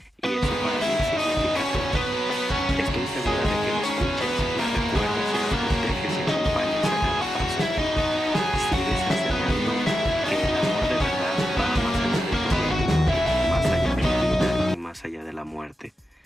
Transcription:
0.24 B3 B4
0.42 G#2 D#3 G#3, kick, open hi-hat
0.61 G#2 D#3 G#3
0.80 G#2 D#3 G#3 E4 E5, open hi-hat
0.98 E2 B2 E3, kick
1.17 E2 B2 E3 D#4 D#5, open hi-hat
1.35 E2 B2 E3, kick
1.55 E2 B2 E3 C#4 C#5, open hi-hat
1.74 E2 B2 E3, kick
1.92 B2 F#3 B3 B4, kick, open hi-hat
2.11 B2 F#3 B3
2.30 B2 F#3 B3 B4, open hi-hat
2.49 B2 F#3 B3 C#4 C#5, kick
2.68 F#2 C#3 F#3, kick, open hi-hat
2.88 F#2 C#3 F#3, kick
3.06 F#2 C#3 F#3, open hi-hat
3.26 F#2 C#3 F#3 G#3 G#4, kick
3.44 G#2 D#3 G#3, kick, open hi-hat
3.63 G#2 D#3 G#3
3.82 G#2 D#3 G#3 C#4 C#5, open hi-hat
4.00 E2 B2 E3, kick
4.19 E2 B2 E3 B3 B4, open hi-hat
4.38 E2 B2 E3, kick
4.56 E2 B2 E3 A#3 A#4, open hi-hat
4.76 E2 B2 E3, kick
4.94 B2 F#3 G#3 B3 G#4, kick, open hi-hat
5.12 B2 F#3 B3
5.31 B2 F#3 G#3 B3 G#4, open hi-hat
5.49 B2 F#3 A#3 B3, kick
5.54 A#4
5.69 F#2 C#3 F#3, kick, open hi-hat
5.87 F#2 C#3 F#3, kick
6.07 F#2 C#3 F#3, snare
6.26 F#2 C#3 F#3 D#4 D#5, snare
6.45 G#2 D#3 G#3, kick, open hi-hat
6.65 G#2 D#3 G#3
6.83 G#2 D#3 G#3 G#4 G#5, snare, open hi-hat
7.02 E2 B2 E3, kick
7.21 E2 B2 E3 F#4 F#5, open hi-hat
7.39 E2 B2 E3, kick
7.59 E2 B2 E3 E4 E5, snare, open hi-hat
7.77 E2 B2 E3 D#4 D#5, kick
7.97 B2 F#3 B3, kick, open hi-hat
8.15 B2 F#3 B3
8.34 B2 F#3 B3 G#4 G#5, snare, open hi-hat
8.53 B2 F#3 B3, kick
8.72 F#2 C#3 F#3 F#4 F#5, kick, open hi-hat
8.91 F#2 C#3 F#3, kick
9.10 F#2 C#3 F#3 E4 E5, snare, open hi-hat
9.29 F#2 C#3 F#3 B3 B4, kick
9.48 G#2 D#3 G#3, kick, open hi-hat
9.67 G#2 D#3 G#3
9.86 G#2 D#3 G#3 E4 E5, snare, open hi-hat
10.05 E2 B2 E3, kick
10.24 E2 B2 E3 D#4 D#5, open hi-hat
10.42 E2 B2 E3, kick
10.61 E2 B2 E3, snare, open hi-hat
10.80 E2 B2 E3 D#4 D#5, kick
10.99 B2 F#3 B3 C#4 C#5, kick, open hi-hat
11.17 B2 F#3 B3
11.21 B2 B3
11.37 B2 F#3 B3, snare, open hi-hat
11.55 B2 F#3 B3 B4, kick
11.75 F#2 C#3 F#3 A#3 A#4, kick, open hi-hat
11.94 F#2 C#3 F#3, kick
12.13 F#2 C#3 F#3, snare, open hi-hat
12.31 F#2 C#3 F#3 A#3 A#4, kick
12.50 G#1 G#2 D#3 G#3 B3 B4, kick, crash
12.69 G#1 G#2 D#3 F#4 F#5
12.79 kick
12.88 D#2 G#2 D#3, snare, open hi-hat
13.07 E1 E2 B2 E3 E4 E5, kick
13.26 B1 E2 B2 E3 E4 E5, open hi-hat
13.45 E1 E2 B2
13.55 kick
13.64 E1 E2 B2 E4 E5, snare, open hi-hat
13.83 B1 E2 B2 C#4 C#5
14.01 B1 B2 F#3 B3 D#4 D#5, kick, open hi-hat
14.20 B1 B2 F#3
14.31 kick
14.40 B1 B2 F#3, snare, open hi-hat
14.59 F#2 B2 F#3

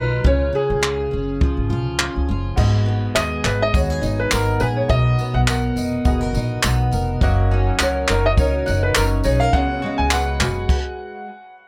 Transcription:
Already playing: B1 D#3 F#3 D#4 F4 B4
0.24 C#2 C#3 F4 C#5, kick
0.53 C#4 G#4
0.70 C#2
0.82 F4, clap
1.11 F#1 C#4
1.41 F3, kick
1.57 G#1
1.69 B1 F4
1.86 C#2
1.99 C#4, clap
2.16 C#2
2.29 F#1 F4
2.56 G#1 G#2 B3 F#4 G#4 D#5, kick, crash, tambourine
2.86 B3
3.15 D#2 G#4 D#5, clap, tambourine
3.44 G#1 D#4 B4, clap, tambourine
3.62 D#5
3.73 D#2 B3 F#4 G#4 C#5 D#5, kick, tambourine
3.90 G#4
4.01 G#1 D#4, tambourine
4.20 B4
4.31 G#1 B3 A#4, clap, tambourine
4.60 A#1 G#4 B4, tambourine
4.77 C#5
4.88 B1 B2 B3 F#4 A#4 D#5, kick, tambourine
5.19 B3, tambourine
5.34 B1 F#5
5.47 A#4 F#5, clap, tambourine
5.76 F1 D#4, tambourine
6.05 F#1 B3 F#4 G#4 A#4 D#5, kick, tambourine
6.21 A#4
6.34 A#1 D#4, tambourine
6.63 B1 B3, clap, tambourine
6.91 F1 A#4, tambourine
7.21 F#1 F#3 A#3 C#4 F#4 A#4 D#5 F#5, kick, tambourine
7.51 C#4 D#4
7.79 C#2 A#4 C#5 F#5, clap, tambourine
8.08 F#1 D#4 A#4 C#5, clap, tambourine
8.26 D#5
8.37 C#2 C#4 D#4 F#4 A#4 C#5 D#5, kick, tambourine
8.66 F#1 D#4 F#5, tambourine
8.83 B4
8.95 F#1 C#4 A#4 C#5, clap, tambourine
9.23 B1 D#4 G#4 C#5, tambourine
9.40 A#4 F5
9.53 C#2 C#3 G#3 B3 F#4 G#4 C#5 F#5, kick
9.82 G#3 F#4
9.98 C#2 G#5
10.11 B4 F#5, clap, tambourine
10.40 F#1 F#4 B4, clap, tambourine
10.69 kick, crash

